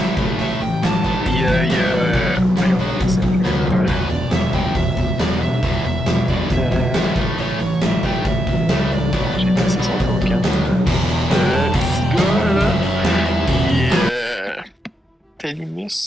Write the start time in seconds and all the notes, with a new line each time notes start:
Already playing: E2 B2 E3 E5
0.17 A1 A2 E3 A3, kick, open hi-hat
0.39 A1 A2 E3 A3 E5, open hi-hat
0.60 A1 A2 E3 G5, open hi-hat
0.82 A1 A2 E3 A5, snare, open hi-hat
1.03 A1 A2 E3 A3, kick, open hi-hat
1.26 A1 A2 E3 A5, kick, open hi-hat
1.47 A1 A2 E3, kick, open hi-hat
1.52 E5
1.69 A1 A2 E3 A3 E5, snare, open hi-hat
1.92 A2 E3 D5, open hi-hat
2.13 B1 B2 F#3 B3, kick, open hi-hat
2.35 B1 B2 F#3, open hi-hat
2.56 B1 B2 F#3, snare, open hi-hat
2.79 B1 B2 F#3 B3, open hi-hat
3.00 B1 B2 F#3, kick, open hi-hat
3.22 B1 B2 F#3, kick, open hi-hat
3.43 D2 B2 F#3 B3, snare
3.55 high tom
3.66 B2 F#3, mid tom
3.77 floor tom
3.86 E1 E2 B2 E3 B4, kick, open hi-hat, crash
4.09 E1 E2 B2 D5, open hi-hat
4.31 E1 E2 B2 E5, snare, open hi-hat
4.52 E1 E2 B2 E3 G5, kick, open hi-hat
4.75 E1 E2 B2 E5, kick, open hi-hat
4.96 E1 E2 B2, kick, open hi-hat
5.18 E1 E2 B2 E3 D5, snare, open hi-hat
5.41 E2 B2 E5, open hi-hat
5.63 E1 E2 B2 E3, kick, open hi-hat
5.84 E1 E2 B2 E5, open hi-hat
6.06 E1 E2 B2, snare, open hi-hat
6.28 E1 E2 B2 E3 D5, kick, open hi-hat
6.50 E1 E2 B2 E5, kick, open hi-hat
6.71 E1 E2 B2, kick, open hi-hat
6.94 G#1 E2 B2 E3, snare, open hi-hat
7.15 A1 A2 E3 A3, kick, open hi-hat
7.37 A1 A2 E3 A3 C#5, open hi-hat
7.59 A1 A2 E3, open hi-hat
7.81 A1 A2 E3 E5, snare, open hi-hat
8.03 A1 A2 E3 A3 G5, kick, open hi-hat
8.25 A1 A2 E3 E5, kick, open hi-hat
8.47 A1 A2 E3, kick, open hi-hat
8.69 C#2 A2 E3 A3, snare, open hi-hat
8.92 A2 E3 D5, open hi-hat
9.12 B1 B2 F#3 B3, kick, open hi-hat
9.34 B1 B2 F#3, open hi-hat
9.55 B1 B2 F#3, snare, open hi-hat
9.77 B1 B2 F#3 B3, open hi-hat
10.00 B1 B2 F#3, kick, open hi-hat
10.21 B1 B2 F#3, kick, open hi-hat
10.42 D2 B2 F#3 B3, snare, open hi-hat
10.64 B2 F#3, open hi-hat
10.86 E1 E2 B2 E3, kick, crash
11.09 crash
11.29 F#1 F#2 C#3 F#3 G5, snare, crash
11.50 E1 E2 B2 A5, crash
11.72 E1 E2 B2 E3 G5, kick, crash
11.95 E1 E2 B2, crash
12.16 G1 G2 D3 G3 E5, snare, crash
12.38 E1 E2 B2, crash
12.60 F#1 F#2 C#3 F#3, kick, crash
12.82 E5, crash
13.03 E2 E3 B3 E4, snare, crash
13.26 crash
13.46 E1 E2 B2 E3, kick, crash
13.68 E1 E2 B2, crash
13.88 A1 A2 E3 A3 B5, snare, crash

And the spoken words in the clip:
Il y a. Il y a voyons comment il s'appelait là. euh, Ah, j'ai effacé son token. Le, le petit gars là, il est. Euh...